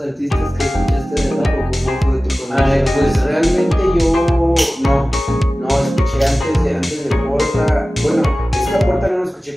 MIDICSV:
0, 0, Header, 1, 6, 480
1, 0, Start_track
1, 0, Key_signature, -4, "minor"
1, 0, Tempo, 566038
1, 274, Time_signature, 4, 2, 24, 8
1, 7699, End_track
2, 0, Start_track
2, 0, Title_t, "Clean electric guitar"
2, 0, Program_c, 0, 27
2, 266, Note_on_c, 0, 67, 102
2, 270, Note_on_c, 0, 68, 92
2, 276, Note_on_c, 0, 75, 102
2, 392, Note_off_c, 0, 67, 0
2, 394, Note_off_c, 0, 68, 0
2, 396, Note_off_c, 0, 75, 0
2, 507, Note_on_c, 0, 67, 78
2, 511, Note_on_c, 0, 68, 74
2, 514, Note_on_c, 0, 77, 88
2, 811, Note_off_c, 0, 67, 0
2, 813, Note_off_c, 0, 68, 0
2, 815, Note_off_c, 0, 77, 0
2, 1227, Note_on_c, 0, 67, 83
2, 1234, Note_on_c, 0, 68, 57
2, 1236, Note_on_c, 0, 75, 84
2, 1412, Note_off_c, 0, 67, 0
2, 1413, Note_off_c, 0, 68, 0
2, 1416, Note_off_c, 0, 75, 0
2, 1589, Note_on_c, 0, 67, 74
2, 1593, Note_on_c, 0, 68, 68
2, 1597, Note_on_c, 0, 72, 80
2, 1771, Note_off_c, 0, 67, 0
2, 1774, Note_off_c, 0, 68, 0
2, 1775, Note_off_c, 0, 72, 0
2, 2186, Note_on_c, 0, 67, 107
2, 2191, Note_on_c, 0, 68, 91
2, 2195, Note_on_c, 0, 75, 110
2, 2312, Note_off_c, 0, 67, 0
2, 2314, Note_off_c, 0, 68, 0
2, 2317, Note_off_c, 0, 75, 0
2, 2426, Note_on_c, 0, 67, 76
2, 2434, Note_on_c, 0, 68, 66
2, 2435, Note_on_c, 0, 75, 90
2, 2732, Note_off_c, 0, 67, 0
2, 2733, Note_off_c, 0, 68, 0
2, 2736, Note_off_c, 0, 75, 0
2, 3148, Note_on_c, 0, 67, 76
2, 3150, Note_on_c, 0, 68, 75
2, 3159, Note_on_c, 0, 75, 77
2, 3332, Note_off_c, 0, 67, 0
2, 3334, Note_off_c, 0, 68, 0
2, 3335, Note_off_c, 0, 75, 0
2, 3510, Note_on_c, 0, 67, 74
2, 3514, Note_on_c, 0, 68, 69
2, 3518, Note_on_c, 0, 72, 81
2, 3692, Note_off_c, 0, 67, 0
2, 3694, Note_off_c, 0, 68, 0
2, 3696, Note_off_c, 0, 72, 0
2, 4109, Note_on_c, 0, 68, 108
2, 4113, Note_on_c, 0, 70, 94
2, 4117, Note_on_c, 0, 73, 119
2, 4234, Note_off_c, 0, 68, 0
2, 4235, Note_off_c, 0, 70, 0
2, 4237, Note_off_c, 0, 73, 0
2, 4348, Note_on_c, 0, 68, 82
2, 4357, Note_on_c, 0, 70, 67
2, 4358, Note_on_c, 0, 73, 92
2, 4653, Note_off_c, 0, 68, 0
2, 4655, Note_off_c, 0, 70, 0
2, 4657, Note_off_c, 0, 73, 0
2, 5070, Note_on_c, 0, 68, 79
2, 5077, Note_on_c, 0, 70, 60
2, 5079, Note_on_c, 0, 73, 86
2, 5254, Note_off_c, 0, 68, 0
2, 5255, Note_off_c, 0, 70, 0
2, 5257, Note_off_c, 0, 73, 0
2, 5432, Note_on_c, 0, 68, 75
2, 5434, Note_on_c, 0, 70, 66
2, 5442, Note_on_c, 0, 72, 67
2, 5613, Note_off_c, 0, 68, 0
2, 5615, Note_off_c, 0, 70, 0
2, 5617, Note_off_c, 0, 72, 0
2, 6029, Note_on_c, 0, 68, 105
2, 6033, Note_on_c, 0, 70, 96
2, 6038, Note_on_c, 0, 73, 117
2, 6154, Note_off_c, 0, 68, 0
2, 6155, Note_off_c, 0, 70, 0
2, 6158, Note_off_c, 0, 73, 0
2, 6268, Note_on_c, 0, 68, 81
2, 6272, Note_on_c, 0, 70, 74
2, 6276, Note_on_c, 0, 72, 92
2, 6572, Note_off_c, 0, 68, 0
2, 6574, Note_off_c, 0, 70, 0
2, 6576, Note_off_c, 0, 72, 0
2, 6987, Note_on_c, 0, 68, 74
2, 6994, Note_on_c, 0, 73, 86
2, 6995, Note_on_c, 0, 70, 59
2, 7172, Note_off_c, 0, 68, 0
2, 7174, Note_off_c, 0, 70, 0
2, 7175, Note_off_c, 0, 73, 0
2, 7231, Note_on_c, 0, 80, 68
2, 7348, Note_on_c, 0, 68, 70
2, 7352, Note_on_c, 0, 70, 67
2, 7356, Note_on_c, 0, 73, 81
2, 7456, Note_off_c, 0, 80, 0
2, 7471, Note_on_c, 0, 77, 67
2, 7531, Note_off_c, 0, 68, 0
2, 7533, Note_off_c, 0, 70, 0
2, 7535, Note_off_c, 0, 73, 0
2, 7695, Note_off_c, 0, 77, 0
2, 7699, End_track
3, 0, Start_track
3, 0, Title_t, "Tine electric piano"
3, 0, Program_c, 1, 4
3, 268, Note_on_c, 1, 53, 82
3, 272, Note_on_c, 1, 56, 75
3, 272, Note_on_c, 1, 60, 76
3, 274, Note_on_c, 1, 63, 75
3, 278, Note_on_c, 1, 67, 90
3, 373, Note_off_c, 1, 53, 0
3, 375, Note_off_c, 1, 56, 0
3, 375, Note_off_c, 1, 60, 0
3, 376, Note_off_c, 1, 63, 0
3, 378, Note_off_c, 1, 67, 0
3, 628, Note_on_c, 1, 53, 75
3, 630, Note_on_c, 1, 56, 72
3, 632, Note_on_c, 1, 60, 70
3, 634, Note_on_c, 1, 63, 69
3, 637, Note_on_c, 1, 79, 85
3, 1083, Note_off_c, 1, 53, 0
3, 1084, Note_off_c, 1, 56, 0
3, 1085, Note_off_c, 1, 60, 0
3, 1086, Note_off_c, 1, 63, 0
3, 1087, Note_off_c, 1, 79, 0
3, 1105, Note_on_c, 1, 53, 72
3, 1107, Note_on_c, 1, 56, 69
3, 1110, Note_on_c, 1, 60, 67
3, 1112, Note_on_c, 1, 63, 68
3, 1113, Note_on_c, 1, 70, 78
3, 1270, Note_off_c, 1, 53, 0
3, 1271, Note_off_c, 1, 56, 0
3, 1272, Note_off_c, 1, 60, 0
3, 1273, Note_off_c, 1, 63, 0
3, 1274, Note_off_c, 1, 70, 0
3, 2189, Note_on_c, 1, 53, 81
3, 2191, Note_on_c, 1, 56, 74
3, 2192, Note_on_c, 1, 60, 75
3, 2194, Note_on_c, 1, 63, 73
3, 2196, Note_on_c, 1, 67, 94
3, 2293, Note_off_c, 1, 53, 0
3, 2294, Note_off_c, 1, 56, 0
3, 2295, Note_off_c, 1, 60, 0
3, 2296, Note_off_c, 1, 63, 0
3, 2297, Note_off_c, 1, 67, 0
3, 2551, Note_on_c, 1, 53, 79
3, 2553, Note_on_c, 1, 56, 74
3, 2556, Note_on_c, 1, 60, 72
3, 2557, Note_on_c, 1, 63, 74
3, 2559, Note_on_c, 1, 79, 86
3, 3004, Note_off_c, 1, 53, 0
3, 3005, Note_off_c, 1, 56, 0
3, 3007, Note_off_c, 1, 60, 0
3, 3007, Note_off_c, 1, 63, 0
3, 3008, Note_off_c, 1, 79, 0
3, 3031, Note_on_c, 1, 53, 76
3, 3033, Note_on_c, 1, 56, 66
3, 3035, Note_on_c, 1, 60, 69
3, 3037, Note_on_c, 1, 63, 68
3, 3038, Note_on_c, 1, 70, 84
3, 3193, Note_off_c, 1, 53, 0
3, 3193, Note_off_c, 1, 56, 0
3, 3195, Note_off_c, 1, 60, 0
3, 3196, Note_off_c, 1, 63, 0
3, 3196, Note_off_c, 1, 70, 0
3, 4109, Note_on_c, 1, 53, 84
3, 4111, Note_on_c, 1, 56, 75
3, 4113, Note_on_c, 1, 58, 78
3, 4115, Note_on_c, 1, 61, 77
3, 4118, Note_on_c, 1, 68, 94
3, 4214, Note_off_c, 1, 53, 0
3, 4214, Note_off_c, 1, 56, 0
3, 4215, Note_off_c, 1, 58, 0
3, 4216, Note_off_c, 1, 61, 0
3, 4218, Note_off_c, 1, 68, 0
3, 4473, Note_on_c, 1, 53, 82
3, 4475, Note_on_c, 1, 56, 72
3, 4477, Note_on_c, 1, 58, 75
3, 4478, Note_on_c, 1, 61, 75
3, 4481, Note_on_c, 1, 68, 91
3, 4925, Note_off_c, 1, 53, 0
3, 4926, Note_off_c, 1, 56, 0
3, 4927, Note_off_c, 1, 58, 0
3, 4928, Note_off_c, 1, 61, 0
3, 4929, Note_off_c, 1, 68, 0
3, 4951, Note_on_c, 1, 53, 75
3, 4952, Note_on_c, 1, 56, 70
3, 4956, Note_on_c, 1, 58, 70
3, 4958, Note_on_c, 1, 61, 70
3, 4959, Note_on_c, 1, 72, 82
3, 5112, Note_off_c, 1, 53, 0
3, 5113, Note_off_c, 1, 56, 0
3, 5115, Note_off_c, 1, 58, 0
3, 5116, Note_off_c, 1, 61, 0
3, 5117, Note_off_c, 1, 72, 0
3, 6027, Note_on_c, 1, 53, 84
3, 6029, Note_on_c, 1, 56, 76
3, 6031, Note_on_c, 1, 58, 77
3, 6033, Note_on_c, 1, 61, 79
3, 6035, Note_on_c, 1, 68, 88
3, 6132, Note_off_c, 1, 53, 0
3, 6133, Note_off_c, 1, 56, 0
3, 6135, Note_off_c, 1, 58, 0
3, 6136, Note_off_c, 1, 61, 0
3, 6137, Note_off_c, 1, 68, 0
3, 6390, Note_on_c, 1, 53, 77
3, 6391, Note_on_c, 1, 56, 71
3, 6394, Note_on_c, 1, 58, 72
3, 6396, Note_on_c, 1, 61, 73
3, 6399, Note_on_c, 1, 68, 87
3, 6844, Note_off_c, 1, 53, 0
3, 6844, Note_off_c, 1, 56, 0
3, 6846, Note_off_c, 1, 58, 0
3, 6846, Note_off_c, 1, 61, 0
3, 6848, Note_off_c, 1, 68, 0
3, 6870, Note_on_c, 1, 53, 75
3, 6872, Note_on_c, 1, 56, 70
3, 6874, Note_on_c, 1, 58, 70
3, 6876, Note_on_c, 1, 61, 72
3, 6878, Note_on_c, 1, 72, 83
3, 7032, Note_off_c, 1, 53, 0
3, 7033, Note_off_c, 1, 56, 0
3, 7034, Note_off_c, 1, 58, 0
3, 7035, Note_off_c, 1, 61, 0
3, 7036, Note_off_c, 1, 72, 0
3, 7344, Note_on_c, 1, 53, 73
3, 7348, Note_on_c, 1, 56, 65
3, 7352, Note_on_c, 1, 58, 65
3, 7356, Note_on_c, 1, 61, 65
3, 7361, Note_on_c, 1, 68, 77
3, 7699, Note_off_c, 1, 53, 0
3, 7699, Note_off_c, 1, 56, 0
3, 7699, Note_off_c, 1, 58, 0
3, 7699, Note_off_c, 1, 61, 0
3, 7699, Note_off_c, 1, 68, 0
3, 7699, End_track
4, 0, Start_track
4, 0, Title_t, "Analog synth bass"
4, 0, Program_c, 2, 38
4, 270, Note_on_c, 2, 29, 96
4, 561, Note_off_c, 2, 29, 0
4, 631, Note_on_c, 2, 29, 76
4, 707, Note_off_c, 2, 29, 0
4, 990, Note_on_c, 2, 29, 83
4, 1068, Note_off_c, 2, 29, 0
4, 1229, Note_on_c, 2, 29, 39
4, 1329, Note_off_c, 2, 29, 0
4, 1355, Note_on_c, 2, 29, 78
4, 1592, Note_off_c, 2, 29, 0
4, 1598, Note_on_c, 2, 36, 41
4, 1691, Note_off_c, 2, 36, 0
4, 1709, Note_on_c, 2, 36, 79
4, 2000, Note_off_c, 2, 36, 0
4, 2191, Note_on_c, 2, 29, 94
4, 2481, Note_off_c, 2, 29, 0
4, 2554, Note_on_c, 2, 29, 80
4, 2629, Note_off_c, 2, 29, 0
4, 2915, Note_on_c, 2, 29, 78
4, 2990, Note_off_c, 2, 29, 0
4, 3275, Note_on_c, 2, 29, 81
4, 3512, Note_off_c, 2, 29, 0
4, 3517, Note_on_c, 2, 36, 38
4, 3611, Note_off_c, 2, 36, 0
4, 3631, Note_on_c, 2, 36, 85
4, 3921, Note_off_c, 2, 36, 0
4, 4114, Note_on_c, 2, 34, 98
4, 4402, Note_off_c, 2, 34, 0
4, 4476, Note_on_c, 2, 34, 80
4, 4550, Note_off_c, 2, 34, 0
4, 4835, Note_on_c, 2, 34, 83
4, 4911, Note_off_c, 2, 34, 0
4, 5073, Note_on_c, 2, 34, 41
4, 5171, Note_off_c, 2, 34, 0
4, 5197, Note_on_c, 2, 34, 84
4, 5432, Note_off_c, 2, 34, 0
4, 5552, Note_on_c, 2, 41, 82
4, 5842, Note_off_c, 2, 41, 0
4, 6035, Note_on_c, 2, 34, 99
4, 6323, Note_off_c, 2, 34, 0
4, 6396, Note_on_c, 2, 34, 80
4, 6469, Note_off_c, 2, 34, 0
4, 6752, Note_on_c, 2, 34, 80
4, 6829, Note_off_c, 2, 34, 0
4, 7114, Note_on_c, 2, 34, 83
4, 7350, Note_off_c, 2, 34, 0
4, 7355, Note_on_c, 2, 34, 39
4, 7450, Note_off_c, 2, 34, 0
4, 7473, Note_on_c, 2, 34, 80
4, 7699, Note_off_c, 2, 34, 0
4, 7699, End_track
5, 0, Start_track
5, 0, Title_t, "Muted clean electric guitar strokes"
5, 1109, Note_on_c, 9, 29, 28
5, 1194, Note_off_c, 9, 29, 0
5, 1947, Note_on_c, 9, 29, 30
5, 2032, Note_off_c, 9, 29, 0
5, 3031, Note_on_c, 9, 29, 28
5, 3116, Note_off_c, 9, 29, 0
5, 3870, Note_on_c, 9, 29, 29
5, 3955, Note_off_c, 9, 29, 0
5, 4955, Note_on_c, 9, 29, 30
5, 5040, Note_off_c, 9, 29, 0
5, 5789, Note_on_c, 9, 29, 30
5, 5873, Note_off_c, 9, 29, 0
5, 6870, Note_on_c, 9, 29, 28
5, 6955, Note_off_c, 9, 29, 0
5, 7699, End_track
6, 0, Start_track
6, 0, Title_t, "Drums"
6, 271, Note_on_c, 9, 36, 100
6, 355, Note_off_c, 9, 36, 0
6, 511, Note_on_c, 9, 46, 98
6, 596, Note_off_c, 9, 46, 0
6, 750, Note_on_c, 9, 36, 108
6, 835, Note_off_c, 9, 36, 0
6, 991, Note_on_c, 9, 46, 93
6, 1076, Note_off_c, 9, 46, 0
6, 1229, Note_on_c, 9, 36, 108
6, 1314, Note_off_c, 9, 36, 0
6, 1469, Note_on_c, 9, 46, 97
6, 1554, Note_off_c, 9, 46, 0
6, 1710, Note_on_c, 9, 36, 110
6, 1795, Note_off_c, 9, 36, 0
6, 1949, Note_on_c, 9, 46, 97
6, 2034, Note_off_c, 9, 46, 0
6, 2191, Note_on_c, 9, 36, 104
6, 2276, Note_off_c, 9, 36, 0
6, 2429, Note_on_c, 9, 46, 95
6, 2514, Note_off_c, 9, 46, 0
6, 2671, Note_on_c, 9, 36, 114
6, 2756, Note_off_c, 9, 36, 0
6, 2910, Note_on_c, 9, 46, 97
6, 2995, Note_off_c, 9, 46, 0
6, 3151, Note_on_c, 9, 36, 116
6, 3236, Note_off_c, 9, 36, 0
6, 3390, Note_on_c, 9, 46, 101
6, 3391, Note_on_c, 9, 36, 56
6, 3475, Note_off_c, 9, 46, 0
6, 3476, Note_off_c, 9, 36, 0
6, 3631, Note_on_c, 9, 36, 112
6, 3716, Note_off_c, 9, 36, 0
6, 3871, Note_on_c, 9, 46, 101
6, 3956, Note_off_c, 9, 46, 0
6, 4113, Note_on_c, 9, 36, 110
6, 4197, Note_off_c, 9, 36, 0
6, 4350, Note_on_c, 9, 46, 103
6, 4435, Note_off_c, 9, 46, 0
6, 4593, Note_on_c, 9, 36, 116
6, 4677, Note_off_c, 9, 36, 0
6, 4832, Note_on_c, 9, 46, 98
6, 4916, Note_off_c, 9, 46, 0
6, 5073, Note_on_c, 9, 36, 117
6, 5158, Note_off_c, 9, 36, 0
6, 5313, Note_on_c, 9, 46, 107
6, 5398, Note_off_c, 9, 46, 0
6, 5553, Note_on_c, 9, 36, 109
6, 5638, Note_off_c, 9, 36, 0
6, 5792, Note_on_c, 9, 46, 103
6, 5877, Note_off_c, 9, 46, 0
6, 6033, Note_on_c, 9, 36, 107
6, 6118, Note_off_c, 9, 36, 0
6, 6272, Note_on_c, 9, 46, 97
6, 6357, Note_off_c, 9, 46, 0
6, 6513, Note_on_c, 9, 36, 116
6, 6598, Note_off_c, 9, 36, 0
6, 6753, Note_on_c, 9, 46, 101
6, 6838, Note_off_c, 9, 46, 0
6, 6992, Note_on_c, 9, 36, 115
6, 7077, Note_off_c, 9, 36, 0
6, 7232, Note_on_c, 9, 36, 57
6, 7233, Note_on_c, 9, 46, 98
6, 7316, Note_off_c, 9, 36, 0
6, 7317, Note_off_c, 9, 46, 0
6, 7471, Note_on_c, 9, 36, 117
6, 7556, Note_off_c, 9, 36, 0
6, 7699, End_track
0, 0, End_of_file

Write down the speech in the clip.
artistas que escuchaste de rap o cómo fue tu conexión? pues realmente yo no, no, escuché antes de, antes de Porta, bueno, es que a Porta no lo escuché